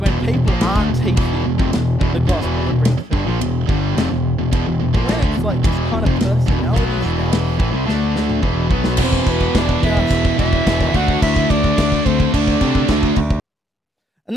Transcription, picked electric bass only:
\new Staff \with { instrumentName = "Picked electric bass" } { \clef bass \time 4/4 \key e \minor \tempo 4 = 108 e,,16 e,,16 e,,16 ais,,8 d,16 e,,16 e,,16 e,,8 e,,16 f,,16 e,,8 e,,16 e,,16 | g,,16 e,,8 e,,8 r16 g,,16 ais,,16 e,,8 g,,8 f,,16 e,,8 e,,16 | e,,16 e,,16 e,,16 ais,,8 d,16 e,,16 e,,16 e,,8 e,,16 f,,16 e,,8 e,,16 e,,16 | b,,8 e,,4 a,,16 c,16 d,4 e,,8 b,,8 |
e,,8 e,,8 e,,8 e,,8 e,,8 e,,8 e,,8 d,8 | d,8 d,8 d,8 d,8 d,8 c8 d,8 d,8 | }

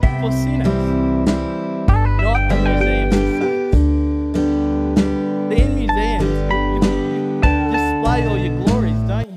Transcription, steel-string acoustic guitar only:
\new Staff \with { instrumentName = "Steel-string acoustic guitar" } { \clef bass \time 3/4 \key g \major \tempo 4 = 97 << { r4 <e g c' e'>4 <e g c' e'>4 | r4 <d g b g'>8 <b g'>8 <d g b g'>8 <b g'>8 | r4 <d g b g'>4 <d g b g'>4 | r4 <d g b g'>8 <b g'>8 <d g b g'>4 |
r2. | } \\ { c2 r4 | g,2 r4 | d2 r4 | g,2 r4 |
d4 b,4 a,4 | } >> }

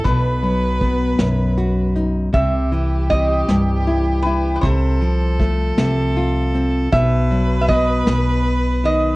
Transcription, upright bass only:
\new Staff \with { instrumentName = "Upright bass" } { \clef bass \time 6/8 \key b \phrygian \tempo 4. = 52 b,,4. b,,4. | c,4. c,4. | c,4. c,4. | b,,4. b,,4. | }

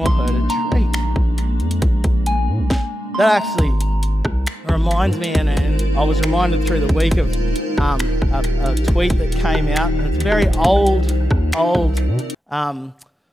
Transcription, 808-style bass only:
\new Staff \with { instrumentName = "808-style bass" } { \clef bass \time 4/4 \key aes \lydian \tempo 4 = 136 bes,,4 r8 bes,,4 bes,,4 f,8 | bes,,8 bes,,4 bes,16 bes,,16 r2 | aes,,4. c,8 r8 aes,,8. aes,16 r8 | aes,,8 aes,,2. aes,,8 |
ees,,4 r8 ees,,4 ees,,4 bes,,8 | ees,,8 ees,,2~ ees,,16 ees,16. ees,,16. ees,,8 | c,4. ees,8 r8 c,8. c16 r8 | }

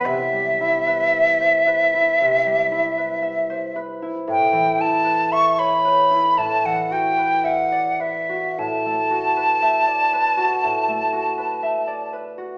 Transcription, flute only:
\new Staff \with { instrumentName = "Flute" } { \time 4/4 \key c \lydian \tempo 4 = 58 e''2.~ e''8 r8 | g''8 a''8 cis'''16 b''8. a''16 fis''16 g''8 fis''8 e''8 | a''2.~ a''8 r8 | }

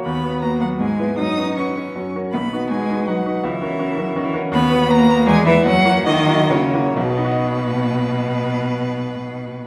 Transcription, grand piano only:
\new Staff \with { instrumentName = "Grand piano" } { \time 3/4 \key b \major \tempo 4 = 157 dis,8 <b fis' b'>8 <b fis' b'>8 <b fis' b'>8 gis,8 <b e' b'>8 | fis,8 <cis' fis' b'>8 <cis' fis' b'>8 <cis' fis' b'>8 fis,8 <cis' fis' ais'>8 | b,,8 <dis' fis' b'>8 <dis' fis' b'>8 <dis' fis' b'>8 <dis' fis' b'>8 <dis' fis' b'>8 | cis,8 <cis' fis' ais'>8 <cis' fis' ais'>8 <cis' fis' ais'>8 <cis' fis' ais'>8 <cis' fis' ais'>8 |
dis,8 <b fis' b'>8 <b fis' b'>8 <b fis' b'>8 e,8 <b e' b'>8 | fis,8 <ais e' fis'>8 <ais e' fis'>8 <ais e' fis'>8 <ais e' fis'>8 <ais e' fis'>8 | <b,, b, b dis' fis' dis''>2.~ | <b,, b, b dis' fis' dis''>2. | }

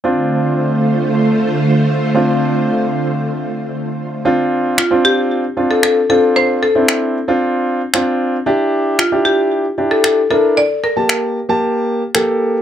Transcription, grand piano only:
\new Staff \with { instrumentName = "Grand piano" } { \time 4/4 \key d \minor \tempo 4 = 114 <c' d' f'>1 | <c' d' f'>1 | <c' d' f'>4 r16 <c' d' f'>4 r16 <c' d' f'>8. r16 <c' d' f'>8~ | <c' d' f'>8 r16 <c' d' e'>8. r16 <c' d' f'>4 r16 <c' d' f'>8. r16 |
<d' e' g'>4 r16 <d' e' g'>4 r16 <d' e' g'>8. r16 <d' e' bes'>8 | r8. <bes g' a''>8. r16 <bes g' a''>4 r16 <bes g' a'>8. r16 | }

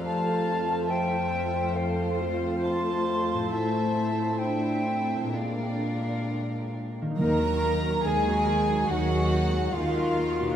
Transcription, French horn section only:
\new Staff \with { instrumentName = "French horn section" } { \time 4/4 \key bes \lydian \tempo 4 = 70 a'8 a'8 c''4 a'8 f'4. | e'4 d'8 c'8 d'4. r8 | \key ees \minor bes4 aes4 ges4 f'4 | }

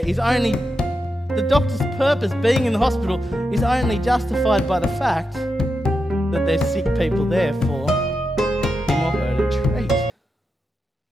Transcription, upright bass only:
\new Staff \with { instrumentName = "Upright bass" } { \clef bass \time 4/4 \key f \minor \tempo 4 = 119 f,,4. f,4. g,4~ | g,4. des,4 c,8 des,4~ | des,4. aes,,4. ees,4~ | ees,4. bes,,4. f,,4~ |
f,,4. c,4. bes,,4 | }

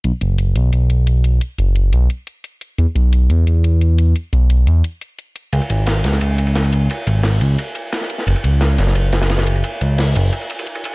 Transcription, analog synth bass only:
\new Staff \with { instrumentName = "Analog synth bass" } { \clef bass \time 4/4 \key e \lydian \tempo 4 = 175 b,,8 fis,,4 b,,8 b,,2 | r8 fis,,4 b,,8 r2 | e,8 b,,4 e,8 e,2 | r8 b,,4 e,8 r2 |
cis,8 gis,,4 cis,8 cis,2 | r8 gis,,4 cis,8 r2 | fis,,8 cis,4 fis,,8 fis,,2 | r8 cis,4 fis,,8 r2 | }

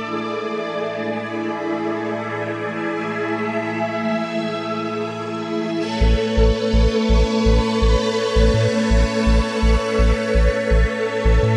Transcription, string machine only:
\new Staff \with { instrumentName = "String machine" } { \time 4/4 \key a \major \tempo 4 = 83 << { <gis' d''>1 | e''1 | <b' cis''>1~ | <b' cis''>1 | } \\ { <a e'>1~ | <a e'>1 | <a a'>1~ | <a a'>1 | } >> }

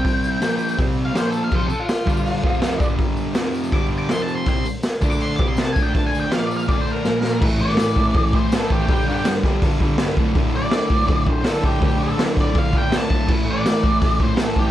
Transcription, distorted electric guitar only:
\new Staff \with { instrumentName = "Distorted electric guitar" } { \clef bass \time 4/4 \key d \minor \tempo 4 = 163 <c g c'>4 <bes, f bes>4 <c g c'>4 <bes, f bes>4 | <f, c f>8 r4 <g, d g>4 <f, c f>4 <g, d g>8~ | <g, d g>4 <f, c f>4 <g, d g>4 <f, c f>4 | <c g c'>8 r4 <d a d'>4 <c g c'>4 <d a d'>8 |
<d a d'>4 <bes, f bes>4 <d a d'>4 <bes, f bes>4 | <a, e a>8 <e a>8 <a, e a>8 <a, e a>8 <a, e a>8 <a, e a>8 <a, e a>8 <e a>8 | <g, d g>8 <d g>8 <g, d g>8 <g, d g>8 <g, d g>8 <g, d g>8 <g, d g>8 <d, a, d>8 | <d, a, d>8 <a, d>8 <d, a, d>8 <d, a, d>8 <d, a, d>8 <d, a, d>8 <d, a, d>8 <a, d>8 |
<d, a, d>8 <a, d>8 <d, a, d>8 <d, a, d>8 <d, a, d>8 <d, a, d>8 <d, a, d>8 <a, d>8 | <a, e a>8 <e a>8 <a, e a>8 <a, e a>8 <a, e a>8 <a, e a>8 <a, e a>8 <e a>8 | }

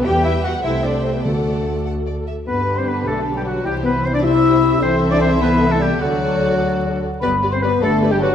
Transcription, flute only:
\new Staff \with { instrumentName = "Flute" } { \time 6/8 \key g \major \tempo 4. = 100 g''8 e''8 fis''8 e''8 d''8 c''16 b'16 | a'4. r4. | b''8. c'''16 b''8 a''8. g''16 fis''8 | g''8 b''8 c'''16 d'''16 e'''4. |
c'''8. d'''16 c'''8 b''8. a''16 g''8 | fis''2~ fis''8 r8 | b''8. c'''16 b''8 a''8. g''16 fis''8 | }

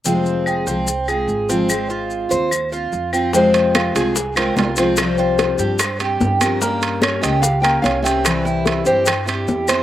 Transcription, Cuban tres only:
\new Staff \with { instrumentName = "Cuban tres" } { \time 4/4 \key f \minor \tempo 4 = 146 c'4 aes'8 c'4 aes'4 c'8~ | c'8 f'4 c''4 f'4 c'8 | c'4 f'8 aes'4 c'8 f'8 c'8~ | c'8 f'4 g'8 c''8 g'4 bes'8 |
bes4 des'8 g'4 bes8 des'8 c'8~ | c'8 e'4 g'8 c''8 g'4 c''8 | }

